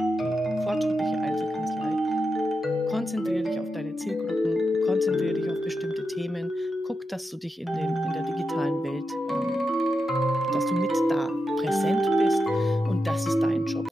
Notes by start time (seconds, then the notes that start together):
Already playing: F#2 A3 E4
0.00 F#5
0.19 B2 D#5
0.25 D#5
0.32 D#5
0.38 D#5
0.45 A3 D#5
0.51 D#5
0.57 D#5
0.63 D#5
0.69 D#4 D#5
0.77 D#5
0.83 D#5
0.90 D#5
0.99 A3 G5
1.06 G5
1.14 G5
1.20 G5
1.27 A4 G5
1.34 G5
1.41 G5
1.48 G5
1.54 A3 G5
1.63 G5
1.70 G5
1.77 G5
1.81 D#4 G5
1.92 G5
1.98 G5
2.05 A3 G5
2.12 G5
2.18 G5
2.24 G5
2.32 A4 G5
2.39 G5
2.45 G5
2.51 G5
2.63 D3 B4
2.91 A3
3.17 E4
3.26 C#5
3.46 A3 D5
3.74 D4
4.01 A3
4.09 B4
4.29 E4 A4
4.37 A4
4.45 A4
4.52 A4
4.56 A3 A4
4.68 A4
4.75 A4
4.81 A4
4.86 D4 A4
4.95 A4
5.03 A4
5.08 D3 A3 E4
5.14 G4
5.21 G4
5.28 G4
5.35 G4
5.43 G4
5.49 G4
5.56 G4
5.63 G4
5.69 G4
5.77 G4
5.84 G4
5.91 G4
5.98 F#4
6.05 F#4
6.13 F#4
6.21 F#4
6.28 F#4
6.35 F#4
6.43 F#4
6.50 F#4
6.58 F#4
6.65 F#4
6.72 F#4
7.67 E3 G4 G5
7.74 G4 G5
7.81 G4 G5
7.88 G4 G5
7.96 G4 G5
8.03 G4 G5
8.08 C#4 G4 G5
8.17 G4 G5
8.24 G4 G5
8.31 G4 G5
8.39 G5
8.49 E4 B4 B5
8.88 C#4
9.10 B4 B5
9.29 B3 C#5 C#6
9.35 C#5 C#6
9.42 C#5 C#6
9.49 C#5 C#6
9.54 C#6
9.60 C#5 C#6
9.67 E4 C#5 C#6
9.74 C#5 C#6
9.80 C#5 C#6
9.86 C#6
9.91 C#5 C#6
9.99 C#5 C#6
10.08 C3 C5 C6
10.15 C5 C6
10.22 C5 C6
10.29 C5 C6
10.35 C5 C6
10.41 C5 C6
10.48 D4 C6
10.52 C5 C6
10.59 C5 C6
10.66 C5 C6
10.74 C5 C6
10.81 C5
10.89 E4 B4 B5
11.29 D4
11.47 A4 A5
11.67 G3 G4 G5
11.73 G4 G5
11.80 G4 G5
11.87 G5
11.91 G4 G5
11.98 G4 G5
12.05 E4 G4 G5
12.12 G4 G5
12.19 G4 G5
12.27 G4 G5
12.33 G4 G5
12.40 G5
12.46 A2 B4 B5
12.85 C#4
13.07 C#5 C#6
13.26 E4 C#5 C#6
13.67 C#4
13.85 B5